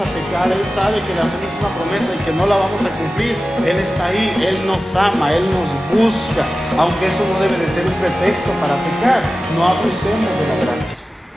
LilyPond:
<<
  \new Staff \with { instrumentName = "Overdriven electric guitar" } { \time 4/4 \key aes \mixolydian \tempo 4 = 153 bes'8 c''4 ees''8 ges''4. f''8 | ees''4 ees''8 c''2 r8 | aes'8 des''4 des''8 ges''8 fes''8 aes'8 bes'8~ | bes'4. r2 r8 |
ees''2 des''4 bes'4 | aes'8 bes'4 aes'8 c''4. r8 | ees''2 des''4 bes'8 c''8 | }
  \new Staff \with { instrumentName = "Overdriven electric guitar" } { \time 4/4 \key aes \mixolydian <aes, ees ges c' ges' aes'>4 <ges c' ges' aes'>8 <ges c' ges' aes'>8 <ges c' ges' aes'>8 <ges c' ges' aes'>8 <aes, ees ges c' ges' aes'>4 | <aes, ees ges c' ges' aes'>4 <ges c' ges' aes'>8 <ges c' ges' aes'>8 <ges c' ges' aes'>8 <ges c' ges' aes'>8 <aes, ees ges c' ges' aes'>4 | <des aes des' fes' aes'>4 <aes des' fes' aes'>8 <des' fes' aes'>8 <aes des' fes' aes'>8 <des' fes' aes'>8 <des aes des' fes' aes'>4 | <ges des' ges' bes'>4 <ges des' ges' bes'>8 <des' ges' bes'>8 <ges des' ges' bes'>8 <des' ges' bes'>8 <ges des' ges' bes'>4 |
<ees bes ees' ges'>4. <ees bes ees' ges'>2~ <ees bes ees' ges'>8 | <f, c f aes c' f'>4. <f, c f aes c' f'>2 <ges bes ees' ges'>8~ | <ges bes ees' ges'>4 <ges bes ees' ges'>2~ <ges bes ees' ges'>8 r8 | }
  \new Staff \with { instrumentName = "Overdriven electric guitar" } { \time 4/4 \key aes \mixolydian ees8 aes8 c'8 ges'8 c'8 ees8 aes8 ges'8 | ees8 aes8 c'8 ges'8 c'8 ees8 aes8 ges'8 | fes8 fes8 aes4 aes8 fes8 fes8 ees'8 | r4 bes8 des'8 bes4. des'8 |
<ges bes ees' ges'>4. <ges bes ees' ges'>2~ <ges bes ees' ges'>8 | <f aes c' aes'>4. <f aes c' aes'>2 <ees bes ees' ges'>8~ | <ees bes ees' ges'>4 <ees bes ees' ges'>2~ <ees bes ees' ges'>8 r8 | }
  \new Staff \with { instrumentName = "Picked electric bass" } { \clef bass \time 4/4 \key aes \mixolydian aes,,4. aes,,8 ees,2 | c,4. aes,,16 r16 aes,,2 | des,4. des,8 aes,,2 | ges,4. ges,16 r16 ges,4 des,8 ees,8 |
ees,4. ees,8 ees,4. bes,,8 | f,4. f2 ges,8 | ges,4. ges,8 ges,4. bes,,8 | }
  \new DrumStaff \with { instrumentName = "Drums" } \drummode { \time 4/4 <hho bd>4 <hho sn>8 bd8 <hho bd>4 <hho sn>4 | <hho bd>4 <hho sn>16 sn16 bd8 <hho bd>4 <hho sn>4 | <hho bd>4 <hho sn>8 bd8 <hho bd>4 <hho sn>4 | <hho bd>8 bd8 <hho sn>8 bd8 <hho bd>4 <hho sn>4 |
<cymc bd>8 cymr8 <cymr sn>8 <bd cymr>8 cymr8 cymr8 <cymr sn>8 <bd cymr>8 | <bd cymr>8 cymr8 <cymr sn>8 <bd cymr>8 cymr8 cymr8 <cymr sn>8 <bd cymr>8 | cymr8 cymr8 <cymr sn>8 <bd cymr>8 cymr8 cymr8 <cymr sn>8 <bd cymr>8 | }
>>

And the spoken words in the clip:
a pecar, Él sabe que le hacemos una promesa y que no la vamos a cumplir, Él está ahí, Él nos ama, Él nos busca. Aunque eso no debe de ser un pretexto para pecar, no abusemos de la gracia.